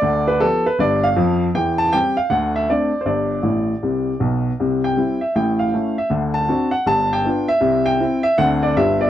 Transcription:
X:1
M:4/4
L:1/16
Q:"Swing" 1/4=158
K:C
V:1 name="Upright piano"
d2 B2 A2 B2 d2 f4 z2 | g2 a2 g2 f2 ^f2 e2 d3 c | d12 z4 | z2 g4 e2 g2 f4 e2 |
z2 a4 ^f2 a2 g4 e2- | e2 g4 e2 ^f2 d2 e2 d2 |]
V:2 name="Upright piano" clef=bass
[D,,D,]4 [F,B,G]4 [G,,,G,,]4 [F,,F,]4 | [E,,E,]4 [G,CG]4 [D,,D,]4 [A,CD]4 | [G,,,G,,]4 [A,,,A,,]4 [C,,C,]4 [B,,,B,,]4 | [C,,C,]4 [G,CE]4 [A,,,A,,]4 [A,^CE]4 |
[D,,D,]4 [CD^F]4 [G,,,G,,]4 [B,D=F]4 | [C,,C,]4 [CE]4 [D,,D,A,CD]4 [G,,,G,,G,B,F]4 |]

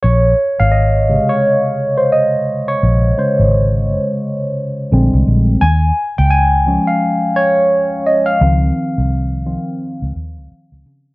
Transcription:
X:1
M:4/4
L:1/16
Q:"Swing 16ths" 1/4=86
K:Bbdor
V:1 name="Tine electric piano"
d3 f e3 d4 c e3 d- | d6- d z8 z | a3 g a3 f3 d4 e f- | f6- f z8 z |]
V:2 name="Tine electric piano" clef=bass
z6 [C,D,A,]8- [C,D,A,]2- | [C,D,A,]2 [D,A,c]2 z8 [=D,G,A,C]4 | z6 [F,A,D]2 z8 | [E,F,C]6 [E,F,C]2 z8 |]
V:3 name="Fingered electric bass" clef=bass
B,,,2 z A,,,4 z8 z | B,,,2 z A,,,4 z4 z B,,, C,, B,,,2 | E,,2 z D,,4 z8 z | D,,2 z C,,4 z2 D,, E,, D,, z D,, D,2 |]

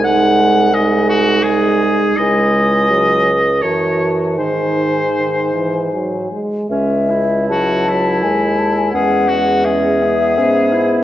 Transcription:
X:1
M:3/4
L:1/16
Q:1/4=83
K:C#m
V:1 name="Flute"
g4 g4 g4 | g6 z2 a4 | g8- g2 z2 | e4 a4 g2 a g |
f4 e8 |]
V:2 name="Oboe"
f4 d2 F2 G4 | d8 c2 z2 | ^B8 z4 | z4 F2 E6 |
G2 F2 G8 |]
V:3 name="Clarinet"
D4 D4 D4 | E6 z2 F4 | D8- D2 z2 | C2 E8- E2 |
C4 C2 B,2 C2 E2 |]
V:4 name="French horn" clef=bass
G,4 G,4 G,4 | G,4 F,2 z2 E,4 | D,4 D,2 E,2 F,2 G,2 | G,4 F,2 F,2 G,4 |
G,2 G,6 B,4 |]
V:5 name="Bassoon" clef=bass
^B,,,12 | C,,8 F,,4 | G,,8- G,,2 z2 | C,,8 D,,4 |
E,,8 G,,4 |]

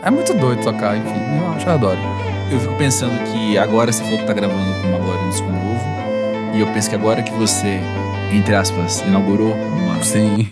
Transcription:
X:1
M:9/8
L:1/16
Q:3/8=121
K:Ador
V:1 name="Fiddle"
c4 A2 A2 F2 G2 F4 E2 | F4 G2 B2 G4 A6 | G2 A2 B2 c2 B2 d2 e2 c2 c2 | d4 c2 B4 A2 F6 |
c4 A2 A2 F2 G2 F4 E2 | F4 G2 B2 G4 A6 | G2 A2 B2 c2 B2 d2 e2 c2 A2 |]
V:2 name="Steel-string acoustic guitar"
[A,,E,A,CE] [A,CE]2 [A,CE] [E,A,CE]2 [A,,E,A,CE] [A,CE]2 [A,CE] [E,A,CE]2 [A,,E,A,CE] [A,CE]2 [A,CE] [E,A,CE]2 | [G,A,B,D] [A,B,D]2 [A,B,D] [G,A,B,D]2 [G,A,B,D] [A,B,D]2 [A,B,D] [G,A,B,D]2 [G,A,B,D] [A,B,D]2 [A,B,D] [G,A,B,D]2 | [A,,E,A,CE] [A,CE]2 [A,C] [E,A,CE]2 [A,,E,A,CE] [A,CE]2 [A,CE] [E,A,CE]2 [A,,E,A,CE] [A,CE]2 [A,CE] [E,A,CE]2 | [G,A,B,D] [A,B,D]2 [A,B,D] [G,A,B,D]2 [G,A,B,D] [A,B,D]2 [A,B,D] [G,A,B,D]2 [G,A,B,D] [A,B,D]2 [A,B,D] [G,A,B,D]2 |
[A,,E,A,CE] [A,CE]2 [A,CE] [E,A,CE]2 [A,,E,A,CE] [A,CE]2 [A,CE] [E,A,CE]2 [A,,E,A,CE] [A,CE]2 [A,CE] [E,A,CE]2 | [G,A,B,D] [A,B,D]2 [A,B,D] [G,A,B,D]2 [G,A,B,D] [A,D]2 [A,B,D] [G,A,B,D]2 [G,A,B,D] [A,B,D]2 [A,B,D] [G,A,B,D]2 | [A,,E,A,CE] [A,CE]2 [A,CE] [E,A,CE]2 [A,,E,A,CE] [A,CE]2 [A,CE] [E,A,CE]2 [A,,E,A,CE] [A,CE]2 [A,CE] [E,A,CE]2 |]
V:3 name="Cello" clef=bass
A,,16- A,,2 | G,,16- G,,2 | A,,16- A,,2 | G,,16- G,,2 |
A,,16- A,,2 | G,,16- G,,2 | A,,16- A,,2 |]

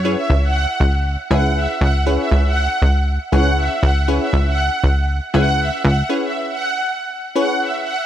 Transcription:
X:1
M:4/4
L:1/16
Q:1/4=119
K:C#phr
V:1 name="Supersaw synth"
z e z f3 z4 f2 e z f z | z e z f3 z4 f2 e z f z | z e z f3 z4 f2 e z f z | z e z f3 z4 f2 e z f z |]
V:2 name="Synth stab"
[CEGBc]6 z4 [CEGBe]4 z2 | [CEGBc]6 z4 [CEGBc]4 z2 | [CEGBc]6 z4 [CEGBe]4 z2 | [CEGBc]6 z4 [CEGBc]4 z2 |]
V:3 name="Analog synth bass" clef=bass
F,,2 C,,4 C,,4 C,,4 C,,2- | C,,2 C,,4 C,,4 C,,4 C,,2- | C,,2 C,,4 C,,4 C,,4 C,,2 | z16 |]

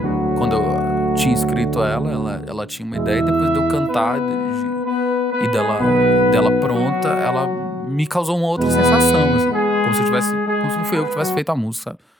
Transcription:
X:1
M:3/4
L:1/16
Q:1/4=63
K:E
V:1 name="Trumpet section"
F8- F2 z2 | e4 B4 B2 B G | B4 F6 z2 | B4 G4 G2 B F |]
V:2 name="French horn section"
F,8- F,2 z2 | E4 B,4 B,2 B, G, | B,4 F,6 z2 | B,4 G,4 G,2 B, F, |]
V:3 name="Trombone section" clef=bass
[=D,A,]8- [D,A,]2 z2 | [B,,G,]2 z8 z2 | [B,,D,]2 z8 z2 | [B,,G,]2 z8 z2 |]
V:4 name="Tuba" clef=bass
=D,,8- D,,2 z2 | E,,4 z8 | B,,,4 z8 | E,,4 z8 |]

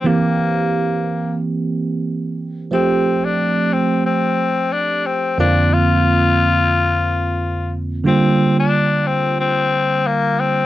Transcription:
X:1
M:4/4
L:1/16
Q:"Swing 16ths" 1/4=90
K:F
V:1 name="Tenor saxophone"
B,8 z8 | C3 D3 C2 C4 D2 C2 | D2 F12 z2 | C3 D3 C2 C4 B,2 C2 |]
V:2 name="Tine electric piano"
[E,B,CG]16 | [F,A,CG]16 | [F,,D,B,CF]16 | [D,G,B,F]16 |]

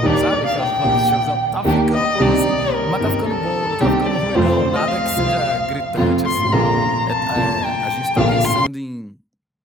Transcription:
X:1
M:4/4
L:1/16
Q:1/4=111
K:Bb
V:1 name="Violin"
d3 f g8 z2 e2 | d4 B4 A4 G2 d2 | c3 e f8 z2 c'2 | b4 a4 g4 f2 c'2 |]
V:2 name="String section"
[DEG]2 z4 [DEG]2 z4 [DEG]2 z2 | [CDE]2 z4 [CDE]2 z4 [CDE]2 z2 | [A,CF]2 z4 [A,CF]2 z4 [A,CF]2 z2 | [B,DF]2 z4 [B,DF]2 z4 [B,DF]2 z2 |]
V:3 name="Upright piano" clef=bass
[E,,E,B,DG]2 z4 [B,,,B,,E,B,DG]2 z4 [E,,E,B,DG]2 z2 | [C,,C,E,CDG]2 z4 [G,,,G,,E,CDG]2 z4 [C,,C,E,CDG]2 z2 | [F,,C,F,A,F]2 z4 [C,,C,F,A,F]2 z4 [F,,C,F,A,F]2 z/2 G,,,/2 _A,,,/2 =A,,,/2 | [B,,,B,,D,F,B,F]2 z4 [F,,,F,,D,F,B,F]2 z4 [B,,,B,,D,F,B,F]2 z/2 _A,,,/2 =A,,,/2 z/2 |]
V:4 name="Double bass" clef=bass
E,,2 z4 B,,,2 z4 E,,2 z2 | C,,2 z4 G,,,2 z4 C,,2 z2 | F,,2 z4 C,,2 z4 F,,2 _A,,,2 | B,,,2 z4 F,,,2 z4 B,,,2 A,,,2 |]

